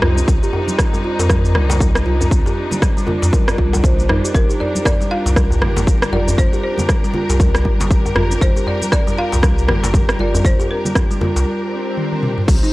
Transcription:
Already playing: string section C3 G3 D4 D#4
0.02 sub bass C2, kalimba F4, cross-stick, high conga, djembe bass
0.17 kalimba C4, shaker
0.28 sub bass C2, kalimba C4, kick, djembe tone, shaker
0.43 kalimba G4, shaker
0.53 djembe tone
0.68 high conga, shaker
0.78 kick, cross-stick, shaker
0.93 kalimba G3, djembe tone, shaker
1.04 kalimba F4
1.19 sub bass F2, djembe slap, djembe tone, shaker
1.29 kalimba A#4, kick, cross-stick, high conga, shaker
1.45 shaker
1.55 sub bass C2, kalimba G3, cross-stick, djembe tone, low conga
1.70 djembe slap, low conga, shaker
1.80 kalimba G3, kick, djembe tone, shaker
1.95 cross-stick, shaker
2.06 sub bass C2, kalimba F4, high conga
2.20 kalimba C4, djembe tone, djembe bass, shaker
2.31 sub bass C2, kick, shaker
2.46 kalimba G4, djembe tone, shaker
2.71 high conga, low conga, shaker
2.82 kick, cross-stick, djembe tone, shaker
2.97 kalimba G3, shaker
3.07 kalimba F4, djembe tone, low conga
3.22 sub bass F2, djembe slap, shaker
3.33 kalimba A#4, kick, high conga, shaker
3.48 cross-stick, djembe tone, shaker
3.58 sub bass C2, kalimba F4, kick, high conga
3.73 djembe slap, djembe tone, high conga, low conga, shaker
3.84 kalimba C5, kick, shaker
3.98 sub bass A#1, low conga, shaker
4.09 sub bass G1, kalimba D#4, cross-stick, djembe tone, high conga, djembe bass
4.24 kalimba G4, shaker
4.34 sub bass G1, kalimba C4, string section G4 A#4, marimba A#4, kick, shaker
4.50 kalimba G4, shaker
4.60 marimba D5, djembe tone
4.75 high conga, shaker
4.85 marimba D5, kick, cross-stick, djembe tone, shaker
5.01 kalimba G3, shaker
5.11 kalimba F4, marimba F5
5.26 sub bass C2, djembe slap, djembe tone, shaker
5.36 kalimba A#4, kick, cross-stick, high conga, shaker
5.51 djembe tone, shaker
5.62 sub bass G1, kalimba G3, cross-stick, low conga
5.77 djembe slap, low conga, shaker
5.87 kalimba G3, kick, djembe tone, shaker
6.02 cross-stick, shaker
6.12 sub bass G1, kalimba F4, marimba D5, djembe tone, high conga
6.28 kalimba C4, djembe bass, shaker
6.38 sub bass G1, kalimba C4, marimba C5, kick, shaker
6.53 kalimba G4, djembe tone, shaker
6.63 marimba C5
6.78 high conga, djembe tone, low conga, shaker
6.89 kick, cross-stick, shaker
7.04 kalimba G3, shaker
7.14 kalimba F4, djembe tone, low conga
7.29 sub bass C2, djembe slap, shaker
7.40 kalimba A#4, kick, djembe tone, high conga, shaker
7.55 cross-stick, shaker
7.65 sub bass G1, kalimba G3, kick, high conga
7.80 djembe slap, high conga, djembe tone, low conga, shaker
7.91 kalimba G3, kick, shaker
8.06 djembe tone, shaker
8.15 sub bass G1, kalimba F4, cross-stick, high conga, djembe bass
8.31 kalimba C4, shaker
8.41 sub bass G1, kalimba C4, marimba C5, kick, djembe tone, shaker
8.56 kalimba G4, shaker
8.67 marimba D5, djembe tone
8.82 high conga, shaker
8.92 marimba D5, kick, cross-stick, shaker
9.07 kalimba G3, djembe tone, shaker
9.18 kalimba F4, marimba F5
9.32 sub bass C2, djembe slap, djembe tone, shaker
9.43 kalimba A#4, kick, cross-stick, high conga, shaker
9.59 shaker
9.68 sub bass G1, kalimba G3, cross-stick, djembe tone, low conga
9.83 djembe slap, low conga, shaker
9.94 kalimba G3, kick, djembe tone, shaker
10.09 cross-stick, shaker
10.19 sub bass G1, kalimba F4, marimba D5, high conga
10.34 kalimba C4, djembe tone, djembe bass, shaker
10.45 sub bass G1, kalimba C4, marimba C5, kick, shaker
10.59 kalimba G4, djembe tone, shaker
10.71 marimba A#4
10.85 high conga, low conga, shaker
10.95 kick, cross-stick, djembe tone, shaker
11.11 kalimba G3, shaker
11.21 kalimba F4, djembe tone, low conga
11.36 sub bass C2, djembe slap, shaker
11.46 swell
11.97 high tom
12.12 high tom
12.23 mid tom
12.38 mid tom
12.48 sub bass C2, string section C3 G3 D#4 C5, kalimba C4, kick, crash, high conga, shaker
12.63 kalimba D#4, shaker

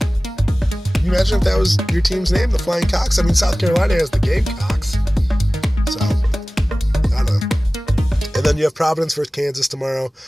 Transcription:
0.01 synth arpeggio sound G#3, finger snap, kick, snare, closed hi-hat, tambourine, percussion blips
0.15 sub bass F#1, closed hi-hat
0.25 synth arpeggio sound A#3, closed hi-hat, tambourine
0.38 sub bass G#1, closed hi-hat, mid tom, percussion blips
0.48 synth arpeggio sound D#3, kick, closed hi-hat, open hi-hat
0.61 sub bass G#1, kick, snare, percussion blips
0.71 synth arpeggio sound G#3, closed hi-hat, tambourine
0.85 snare, closed hi-hat, mid tom
0.95 sub bass G#1, finger snap, kick, snare, closed hi-hat, tambourine, percussion blips
1.09 synth arpeggio sound G#3, snare
1.18 sub bass G#1, snare, closed hi-hat, mid tom, tambourine, percussion blips
1.32 sub bass G#1, synth arpeggio sound A#3, snare, closed hi-hat
1.42 kick, closed hi-hat, tambourine
1.55 sub bass G#1, synth arpeggio sound D#3, snare, percussion blips
1.65 sub bass G#2, closed hi-hat, mid tom, tambourine
1.79 synth arpeggio sound G#3, snare, closed hi-hat, percussion blips
1.89 finger snap, kick, snare, closed hi-hat, tambourine
2.02 sub bass F#1
2.12 synth arpeggio sound G#3, closed hi-hat, tambourine, percussion blips
2.26 sub bass G#1, closed hi-hat
2.35 synth arpeggio sound A#3, kick, closed hi-hat, tambourine, percussion blips
2.49 sub bass G#1, snare
2.59 synth arpeggio sound D#3, closed hi-hat, tambourine
2.73 snare, closed hi-hat, percussion blips
2.82 sub bass G#1, synth arpeggio sound G#3, finger snap, kick, snare, closed hi-hat, tambourine
2.96 closed hi-hat, percussion blips
3.06 sub bass G#1, closed hi-hat, tambourine
3.19 sub bass G#1, synth arpeggio sound G#3, closed hi-hat
3.29 kick, closed hi-hat, tambourine, percussion blips
3.43 sub bass G#1, synth arpeggio sound A#3
3.52 sub bass G#2, closed hi-hat, mid tom, tambourine, percussion blips
3.66 synth arpeggio sound D#3, closed hi-hat
3.76 finger snap, kick, snare, closed hi-hat, tambourine
3.90 sub bass F#1, synth arpeggio sound G#3, closed hi-hat, percussion blips
4.00 closed hi-hat, tambourine
4.13 sub bass G#1, closed hi-hat, mid tom, percussion blips
4.23 synth arpeggio sound G#3, kick, closed hi-hat, open hi-hat
4.37 sub bass G#1, kick, snare
4.46 synth arpeggio sound A#3, closed hi-hat, tambourine, percussion blips
4.60 snare, closed hi-hat, mid tom
4.70 sub bass G#1, synth arpeggio sound D#3, finger snap, kick, snare, closed hi-hat, tambourine, percussion blips
4.84 snare
4.93 sub bass G#1, synth arpeggio sound G#3, snare, closed hi-hat, mid tom, tambourine
5.07 sub bass G#1, snare, closed hi-hat, percussion blips
5.17 kick, closed hi-hat, tambourine
5.30 sub bass G#1, synth arpeggio sound G#3, snare, percussion blips
5.40 sub bass G#1, closed hi-hat, mid tom, tambourine
5.54 synth arpeggio sound D#3, snare, closed hi-hat
5.63 finger snap, kick, snare, closed hi-hat, tambourine, percussion blips
5.77 sub bass G#1, synth arpeggio sound G#3
5.86 synth arpeggio sound D#4, closed hi-hat, tambourine, percussion blips
6.01 sub bass G#2, synth arpeggio sound G#3, closed hi-hat
6.10 synth arpeggio sound G#3, kick, closed hi-hat, tambourine, percussion blips
6.24 sub bass G#1, cross-stick, snare
6.34 synth arpeggio sound G#3, closed hi-hat, tambourine, percussion blips
6.47 snare, closed hi-hat
6.57 sub bass G#1, finger snap, kick, snare, closed hi-hat, tambourine
6.71 synth arpeggio sound A#3, cross-stick, closed hi-hat, percussion blips
6.81 sub bass G#1, closed hi-hat, tambourine
6.94 sub bass G#1, synth arpeggio sound D#3, closed hi-hat, percussion blips
7.04 kick, cross-stick, closed hi-hat, tambourine
7.18 sub bass G#1, synth arpeggio sound G#3
7.28 sub bass G#2, closed hi-hat, mid tom, tambourine, percussion blips
7.41 synth arpeggio sound G#3, closed hi-hat
7.51 finger snap, kick, cross-stick, snare, closed hi-hat, tambourine, percussion blips
7.65 sub bass F#1, closed hi-hat
7.74 synth arpeggio sound A#3, closed hi-hat, tambourine
7.88 sub bass G#1, cross-stick, closed hi-hat, mid tom, percussion blips
7.98 synth arpeggio sound D#3, kick, closed hi-hat, open hi-hat
8.12 sub bass G#1, kick, snare, percussion blips
8.21 synth arpeggio sound G#3, closed hi-hat, tambourine
8.35 cross-stick, snare, closed hi-hat, mid tom
8.45 sub bass G#1, synth arpeggio sound G#3, finger snap, kick, snare, closed hi-hat, tambourine, percussion blips

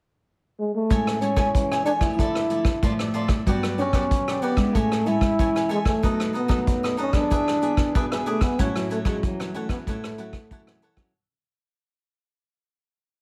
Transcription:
0.59 trombone G#3
0.75 trombone A3
0.90 nylon-string guitar A2 G#3 C#4 E4, cavaquinho A4 C#5 E5 G#5, kick, closed hi-hat
1.07 cross-stick
1.21 nylon-string guitar G#3 C#4 E4, trombone C#4, cavaquinho A4 C#5 E5 G#5, closed hi-hat
1.36 nylon-string guitar G#3 C#4 E4, cavaquinho A4 C#5 E5 G#5, kick, cross-stick, closed hi-hat
1.54 nylon-string guitar E3, kick, closed hi-hat
1.72 cavaquinho C#5 E5 G#5, cross-stick
1.85 trombone D4, cavaquinho A4 C#5 E5 G#5, closed hi-hat
2.01 nylon-string guitar F3 A3 E4, trombone E4, cavaquinho C#5 E5 G#5, kick, cross-stick, closed hi-hat
2.18 nylon-string guitar D3, cavaquinho A4 D5 E5, kick, closed hi-hat
2.35 cross-stick, closed hi-hat
2.50 nylon-string guitar F3 A3 E4, cavaquinho A4 D5 E5, closed hi-hat
2.65 kick, cross-stick
2.82 nylon-string guitar A2 F3 A3 E4, cavaquinho F4 A4 D5 E5, kick, closed hi-hat
2.99 cavaquinho A4 D5 E5, cross-stick, closed hi-hat
3.14 cavaquinho F4 A4 D5 E5, closed hi-hat
3.28 cavaquinho A4 E5, kick, cross-stick, closed hi-hat
3.46 nylon-string guitar G2 F#3 B3 D4, cavaquinho F#4 G4 B4 D5, kick, closed hi-hat
3.63 cross-stick, closed hi-hat
3.78 nylon-string guitar F#3 B3 D4, trombone C#4, cavaquinho F#4 G4 B4 D5, closed hi-hat
3.93 nylon-string guitar F#3 B3, cavaquinho F#4 G4 B4 D5, kick, cross-stick
4.11 nylon-string guitar D3, kick, closed hi-hat
4.28 cavaquinho G4 B4 D5, cross-stick
4.42 trombone B3, cavaquinho F#4 G4 B4 D5, closed hi-hat
4.57 nylon-string guitar G#3 C#4 E4, cavaquinho G4 B4 D5, kick, cross-stick
4.75 nylon-string guitar A2, trombone A3, cavaquinho A4 C#5 E5 G#5, kick, closed hi-hat
4.92 cross-stick, closed hi-hat
5.06 nylon-string guitar G#3 C#4 E4, trombone E4, cavaquinho A4 C#5 E5 G#5, closed hi-hat
5.21 nylon-string guitar G#3 C#4 E4, kick, cross-stick, closed hi-hat
5.39 nylon-string guitar E3 G#3 C#4 E4, cavaquinho A4 C#5 E5 G#5, kick, closed hi-hat
5.56 cavaquinho C#5 E5 G#5, cross-stick
5.69 trombone G#3, cavaquinho A4 C#5 E5 G#5, closed hi-hat
5.85 trombone A3, cavaquinho C#5 E5 G#5, kick, cross-stick
6.03 nylon-string guitar B2 F#3 A3 D#4, cavaquinho D#4 A4 B4 D#5, kick, closed hi-hat
6.20 cross-stick
6.33 trombone B3, cavaquinho D#4 A4 B4 D#5, closed hi-hat
6.48 nylon-string guitar F#3 A3 D#4, cavaquinho D#4 A4 B4 D#5, kick, cross-stick, closed hi-hat
6.67 nylon-string guitar F#2, kick, closed hi-hat
6.83 cavaquinho A4 B4 D#5, cross-stick
6.97 trombone C#4, cavaquinho D#4 A4 B4 D#5, closed hi-hat
7.13 nylon-string guitar B3 D4 G#4, trombone D4, cavaquinho A4 B4 D#5, kick, cross-stick, closed hi-hat
7.30 nylon-string guitar E3, cavaquinho D4 G#4 B4 E5, kick, closed hi-hat
7.48 cross-stick, closed hi-hat
7.62 nylon-string guitar B3 D4 G#4, cavaquinho D4 G#4 B4 E5, closed hi-hat
7.77 nylon-string guitar B3 D4 G#4, kick, cross-stick
7.95 nylon-string guitar B2 B3 D4 G#4, cavaquinho D4 G#4 B4 E5, kick, closed hi-hat
8.12 cavaquinho G#4 B4 E5, cross-stick, closed hi-hat
8.26 trombone A3, cavaquinho D4 G#4 B4 E5, closed hi-hat
8.41 trombone B3, cavaquinho G#4 B4 E5, kick, cross-stick, closed hi-hat
8.59 nylon-string guitar A2 F#3 C#4 E4, trombone C#4, cavaquinho E4 A4 C#5 F#5, kick, closed hi-hat
8.76 nylon-string guitar F#3 C#4 E4, cross-stick, closed hi-hat
8.90 trombone A3, cavaquinho E4 A4 C#5 F#5, closed hi-hat
9.05 nylon-string guitar F#3 C#4 E4, trombone G#3, cavaquinho E4 A4 C#5 F#5, kick, cross-stick
9.23 nylon-string guitar E3, trombone F#3, kick, closed hi-hat
9.40 cavaquinho A4 C#5 F#5, cross-stick
9.54 nylon-string guitar F#3 C#4 E4, trombone A3, cavaquinho E4 A4 C#5 F#5, closed hi-hat
9.69 trombone B3, cavaquinho A4 C#5 F#5, kick, cross-stick
9.87 nylon-string guitar A2, trombone A3, cavaquinho E4 A4 C#5 F#5, kick, closed hi-hat
10.04 cross-stick, closed hi-hat
10.18 nylon-string guitar F#3 C#4 E4, cavaquinho E4 A4 C#5 F#5, closed hi-hat
10.33 kick, cross-stick, closed hi-hat
10.50 nylon-string guitar E3 F#3 C#4 E4, cavaquinho E4 A4 C#5 F#5, kick, closed hi-hat
10.67 cavaquinho A4 C#5 F#5, cross-stick
10.82 cavaquinho E4 A4 C#5 F#5, closed hi-hat
10.97 nylon-string guitar F#3 C#4 E4, cavaquinho A4 C#5 F#5, kick, cross-stick

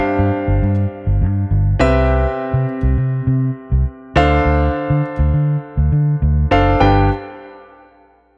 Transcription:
Already playing: grand piano G2 D4 G4 C5 F5
0.19 fingered electric bass G2
0.48 fingered electric bass G1
0.63 fingered electric bass G2
1.07 fingered electric bass G1
1.22 fingered electric bass G2
1.51 fingered electric bass G1
1.79 fingered electric bass C2, grand piano C3 C4 G4 B4 E5
2.53 fingered electric bass C3
2.83 fingered electric bass C2
2.98 fingered electric bass C3
3.27 fingered electric bass C3
3.72 fingered electric bass C2
4.16 fingered electric bass D2, grand piano D3 D4 A4 C5 F5
4.45 fingered electric bass D2
4.90 fingered electric bass D3
5.19 fingered electric bass D2
5.34 fingered electric bass D3
5.77 fingered electric bass D2
5.92 fingered electric bass D3
6.22 fingered electric bass D2
6.51 fingered electric bass F#1, grand piano D4 A4 C5 F5
6.80 fingered electric bass G1, grand piano G2 D4 G4 B4 G5

